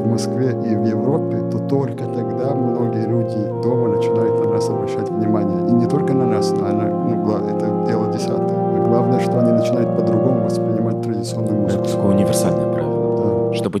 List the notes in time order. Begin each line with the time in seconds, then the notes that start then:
Already playing: A#2 G#3 C#4 G4
0.40 G#3 C#4 F4
1.17 F3
1.95 A#2 E3 C4 G4
3.11 C5
3.51 E3 C4 A#4
4.70 G4
5.09 G#2 F3 C4 F4
5.49 F4
5.87 G4
6.63 F3 C4 F4
7.41 F3 C4 G#4
8.18 A#2 F3 G3 G4
9.35 D#5
9.73 F3 G3 C#5
11.25 A#2 E3 G3 C5
12.81 E3 G3 A#4